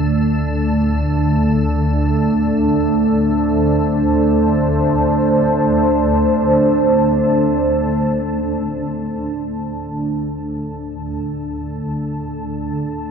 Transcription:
0, 0, Header, 1, 3, 480
1, 0, Start_track
1, 0, Tempo, 500000
1, 12577, End_track
2, 0, Start_track
2, 0, Title_t, "Ambient pad"
2, 0, Program_c, 0, 92
2, 0, Note_on_c, 0, 57, 90
2, 0, Note_on_c, 0, 62, 76
2, 0, Note_on_c, 0, 74, 86
2, 0, Note_on_c, 0, 81, 93
2, 1737, Note_on_c, 0, 72, 94
2, 2037, Note_off_c, 0, 74, 0
2, 9152, Note_on_c, 0, 74, 68
2, 11260, Note_off_c, 0, 72, 0
2, 12577, Note_off_c, 0, 57, 0
2, 12577, Note_off_c, 0, 62, 0
2, 12577, Note_off_c, 0, 74, 0
2, 12577, Note_off_c, 0, 81, 0
2, 12577, End_track
3, 0, Start_track
3, 0, Title_t, "Synth drone"
3, 0, Program_c, 1, 95
3, 0, Note_on_c, 1, 38, 68
3, 0, Note_on_c, 1, 50, 64
3, 7898, Note_off_c, 1, 50, 0
3, 7906, Note_off_c, 1, 38, 0
3, 7910, Note_on_c, 1, 50, 62
3, 7917, Note_on_c, 1, 38, 63
3, 12577, Note_off_c, 1, 38, 0
3, 12577, Note_off_c, 1, 50, 0
3, 12577, End_track
0, 0, End_of_file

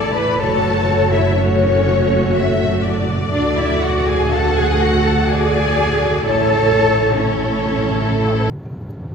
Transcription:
0, 0, Header, 1, 6, 480
1, 0, Start_track
1, 0, Tempo, 978793
1, 195, Time_signature, 3, 2, 24, 8
1, 2596, Tempo, 930233
1, 4250, End_track
2, 0, Start_track
2, 0, Title_t, "Violin section"
2, 0, Program_c, 0, 48
2, 0, Note_on_c, 0, 81, 96
2, 73, Note_off_c, 0, 81, 0
2, 73, Note_on_c, 0, 83, 93
2, 190, Note_on_c, 0, 81, 104
2, 193, Note_off_c, 0, 83, 0
2, 547, Note_off_c, 0, 81, 0
2, 558, Note_on_c, 0, 76, 92
2, 672, Note_on_c, 0, 73, 94
2, 675, Note_off_c, 0, 76, 0
2, 1388, Note_off_c, 0, 73, 0
2, 1631, Note_on_c, 0, 74, 92
2, 1745, Note_off_c, 0, 74, 0
2, 1748, Note_on_c, 0, 76, 91
2, 1872, Note_on_c, 0, 78, 87
2, 1874, Note_off_c, 0, 76, 0
2, 1995, Note_on_c, 0, 80, 97
2, 1998, Note_off_c, 0, 78, 0
2, 2119, Note_off_c, 0, 80, 0
2, 2123, Note_on_c, 0, 81, 98
2, 2242, Note_off_c, 0, 81, 0
2, 2243, Note_on_c, 0, 80, 92
2, 2360, Note_off_c, 0, 80, 0
2, 2367, Note_on_c, 0, 78, 100
2, 2481, Note_off_c, 0, 78, 0
2, 2483, Note_on_c, 0, 81, 90
2, 2596, Note_on_c, 0, 80, 100
2, 2598, Note_off_c, 0, 81, 0
2, 3088, Note_off_c, 0, 80, 0
2, 3090, Note_on_c, 0, 81, 107
2, 3551, Note_off_c, 0, 81, 0
2, 3560, Note_on_c, 0, 73, 94
2, 4250, Note_off_c, 0, 73, 0
2, 4250, End_track
3, 0, Start_track
3, 0, Title_t, "Violin section"
3, 0, Program_c, 1, 48
3, 0, Note_on_c, 1, 74, 89
3, 197, Note_off_c, 1, 74, 0
3, 197, Note_on_c, 1, 73, 89
3, 668, Note_off_c, 1, 73, 0
3, 681, Note_on_c, 1, 73, 93
3, 1145, Note_off_c, 1, 73, 0
3, 1152, Note_on_c, 1, 76, 93
3, 1390, Note_off_c, 1, 76, 0
3, 1396, Note_on_c, 1, 74, 86
3, 2124, Note_off_c, 1, 74, 0
3, 2126, Note_on_c, 1, 78, 89
3, 2593, Note_on_c, 1, 74, 94
3, 2597, Note_off_c, 1, 78, 0
3, 3086, Note_off_c, 1, 74, 0
3, 3087, Note_on_c, 1, 73, 93
3, 3549, Note_off_c, 1, 73, 0
3, 3559, Note_on_c, 1, 69, 91
3, 4250, Note_off_c, 1, 69, 0
3, 4250, End_track
4, 0, Start_track
4, 0, Title_t, "Cello section"
4, 0, Program_c, 2, 48
4, 0, Note_on_c, 2, 69, 104
4, 74, Note_off_c, 2, 69, 0
4, 76, Note_on_c, 2, 71, 106
4, 192, Note_off_c, 2, 71, 0
4, 196, Note_on_c, 2, 69, 109
4, 554, Note_on_c, 2, 64, 99
4, 557, Note_off_c, 2, 69, 0
4, 676, Note_off_c, 2, 64, 0
4, 676, Note_on_c, 2, 61, 106
4, 1390, Note_off_c, 2, 61, 0
4, 1630, Note_on_c, 2, 62, 108
4, 1744, Note_off_c, 2, 62, 0
4, 1752, Note_on_c, 2, 64, 96
4, 1877, Note_off_c, 2, 64, 0
4, 1879, Note_on_c, 2, 66, 100
4, 2001, Note_off_c, 2, 66, 0
4, 2002, Note_on_c, 2, 68, 107
4, 2122, Note_off_c, 2, 68, 0
4, 2122, Note_on_c, 2, 69, 112
4, 2241, Note_on_c, 2, 68, 111
4, 2242, Note_off_c, 2, 69, 0
4, 2359, Note_off_c, 2, 68, 0
4, 2360, Note_on_c, 2, 66, 109
4, 2475, Note_on_c, 2, 69, 114
4, 2477, Note_off_c, 2, 66, 0
4, 2590, Note_on_c, 2, 68, 112
4, 2594, Note_off_c, 2, 69, 0
4, 3084, Note_off_c, 2, 68, 0
4, 3084, Note_on_c, 2, 69, 123
4, 3548, Note_off_c, 2, 69, 0
4, 3557, Note_on_c, 2, 61, 107
4, 4250, Note_off_c, 2, 61, 0
4, 4250, End_track
5, 0, Start_track
5, 0, Title_t, "Viola section"
5, 0, Program_c, 3, 48
5, 0, Note_on_c, 3, 57, 79
5, 0, Note_on_c, 3, 64, 85
5, 176, Note_off_c, 3, 57, 0
5, 176, Note_off_c, 3, 64, 0
5, 197, Note_on_c, 3, 57, 79
5, 197, Note_on_c, 3, 66, 80
5, 668, Note_off_c, 3, 57, 0
5, 669, Note_off_c, 3, 66, 0
5, 675, Note_on_c, 3, 57, 83
5, 676, Note_on_c, 3, 66, 84
5, 1612, Note_off_c, 3, 57, 0
5, 1612, Note_off_c, 3, 66, 0
5, 1634, Note_on_c, 3, 57, 81
5, 1634, Note_on_c, 3, 66, 82
5, 3067, Note_off_c, 3, 57, 0
5, 3067, Note_off_c, 3, 66, 0
5, 3087, Note_on_c, 3, 57, 80
5, 3087, Note_on_c, 3, 64, 81
5, 3549, Note_off_c, 3, 64, 0
5, 3550, Note_off_c, 3, 57, 0
5, 3562, Note_on_c, 3, 64, 83
5, 3563, Note_on_c, 3, 57, 82
5, 4250, Note_off_c, 3, 57, 0
5, 4250, Note_off_c, 3, 64, 0
5, 4250, End_track
6, 0, Start_track
6, 0, Title_t, "Double bass section"
6, 0, Program_c, 4, 48
6, 0, Note_on_c, 4, 33, 97
6, 172, Note_off_c, 4, 33, 0
6, 192, Note_on_c, 4, 30, 92
6, 1630, Note_on_c, 4, 38, 88
6, 1631, Note_off_c, 4, 30, 0
6, 3083, Note_on_c, 4, 33, 94
6, 3086, Note_off_c, 4, 38, 0
6, 4250, Note_off_c, 4, 33, 0
6, 4250, End_track
0, 0, End_of_file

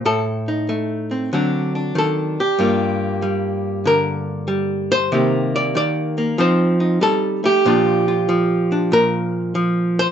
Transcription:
0, 0, Header, 1, 2, 480
1, 0, Start_track
1, 0, Key_signature, -2, "major"
1, 0, Tempo, 632911
1, 39, Time_signature, 4, 2, 24, 8
1, 7673, End_track
2, 0, Start_track
2, 0, Title_t, "Hollow-body jazz guitar"
2, 0, Program_c, 0, 26
2, 41, Note_on_c, 0, 45, 80
2, 45, Note_on_c, 0, 69, 90
2, 365, Note_on_c, 0, 63, 48
2, 523, Note_on_c, 0, 57, 59
2, 843, Note_on_c, 0, 60, 49
2, 982, Note_off_c, 0, 45, 0
2, 982, Note_off_c, 0, 57, 0
2, 983, Note_off_c, 0, 60, 0
2, 984, Note_off_c, 0, 63, 0
2, 1007, Note_on_c, 0, 50, 72
2, 1013, Note_on_c, 0, 54, 50
2, 1016, Note_on_c, 0, 60, 48
2, 1023, Note_on_c, 0, 62, 47
2, 1319, Note_off_c, 0, 62, 0
2, 1329, Note_on_c, 0, 62, 40
2, 1478, Note_off_c, 0, 50, 0
2, 1481, Note_on_c, 0, 51, 65
2, 1482, Note_off_c, 0, 69, 0
2, 1505, Note_on_c, 0, 69, 85
2, 1799, Note_off_c, 0, 51, 0
2, 1806, Note_off_c, 0, 54, 0
2, 1812, Note_off_c, 0, 69, 0
2, 1822, Note_on_c, 0, 67, 79
2, 1950, Note_off_c, 0, 60, 0
2, 1961, Note_on_c, 0, 43, 75
2, 1965, Note_off_c, 0, 62, 0
2, 1969, Note_on_c, 0, 55, 49
2, 1973, Note_on_c, 0, 58, 49
2, 1979, Note_on_c, 0, 65, 42
2, 2442, Note_off_c, 0, 55, 0
2, 2445, Note_on_c, 0, 55, 53
2, 2923, Note_on_c, 0, 50, 64
2, 2932, Note_off_c, 0, 67, 0
2, 2936, Note_on_c, 0, 70, 89
2, 3392, Note_off_c, 0, 55, 0
2, 3395, Note_on_c, 0, 55, 63
2, 3726, Note_off_c, 0, 70, 0
2, 3729, Note_on_c, 0, 72, 113
2, 3863, Note_off_c, 0, 50, 0
2, 3869, Note_off_c, 0, 65, 0
2, 3879, Note_off_c, 0, 43, 0
2, 3882, Note_on_c, 0, 48, 78
2, 3885, Note_off_c, 0, 58, 0
2, 3887, Note_on_c, 0, 51, 50
2, 3895, Note_on_c, 0, 58, 52
2, 3899, Note_on_c, 0, 67, 50
2, 4204, Note_off_c, 0, 72, 0
2, 4214, Note_on_c, 0, 74, 88
2, 4352, Note_off_c, 0, 51, 0
2, 4361, Note_off_c, 0, 48, 0
2, 4361, Note_on_c, 0, 51, 57
2, 4365, Note_off_c, 0, 74, 0
2, 4374, Note_on_c, 0, 74, 107
2, 4676, Note_off_c, 0, 58, 0
2, 4685, Note_on_c, 0, 58, 51
2, 4822, Note_off_c, 0, 51, 0
2, 4838, Note_off_c, 0, 55, 0
2, 4841, Note_on_c, 0, 53, 79
2, 4844, Note_off_c, 0, 58, 0
2, 4847, Note_off_c, 0, 74, 0
2, 4849, Note_on_c, 0, 60, 52
2, 4850, Note_off_c, 0, 67, 0
2, 4853, Note_on_c, 0, 63, 52
2, 4858, Note_on_c, 0, 72, 78
2, 5149, Note_off_c, 0, 63, 0
2, 5158, Note_on_c, 0, 63, 45
2, 5315, Note_off_c, 0, 53, 0
2, 5319, Note_on_c, 0, 55, 66
2, 5325, Note_off_c, 0, 72, 0
2, 5328, Note_on_c, 0, 69, 99
2, 5638, Note_off_c, 0, 55, 0
2, 5641, Note_on_c, 0, 57, 60
2, 5643, Note_off_c, 0, 69, 0
2, 5654, Note_on_c, 0, 67, 87
2, 5780, Note_off_c, 0, 63, 0
2, 5801, Note_off_c, 0, 57, 0
2, 5805, Note_on_c, 0, 46, 81
2, 5812, Note_on_c, 0, 53, 52
2, 5813, Note_off_c, 0, 60, 0
2, 5816, Note_on_c, 0, 62, 55
2, 5822, Note_on_c, 0, 65, 51
2, 6125, Note_off_c, 0, 65, 0
2, 6128, Note_on_c, 0, 65, 50
2, 6282, Note_off_c, 0, 53, 0
2, 6285, Note_on_c, 0, 53, 62
2, 6609, Note_off_c, 0, 62, 0
2, 6612, Note_on_c, 0, 62, 53
2, 6761, Note_off_c, 0, 46, 0
2, 6764, Note_on_c, 0, 46, 67
2, 6766, Note_off_c, 0, 67, 0
2, 6774, Note_on_c, 0, 70, 98
2, 7240, Note_off_c, 0, 53, 0
2, 7243, Note_on_c, 0, 53, 70
2, 7564, Note_off_c, 0, 70, 0
2, 7578, Note_on_c, 0, 72, 114
2, 7673, Note_off_c, 0, 46, 0
2, 7673, Note_off_c, 0, 53, 0
2, 7673, Note_off_c, 0, 62, 0
2, 7673, Note_off_c, 0, 65, 0
2, 7673, Note_off_c, 0, 72, 0
2, 7673, End_track
0, 0, End_of_file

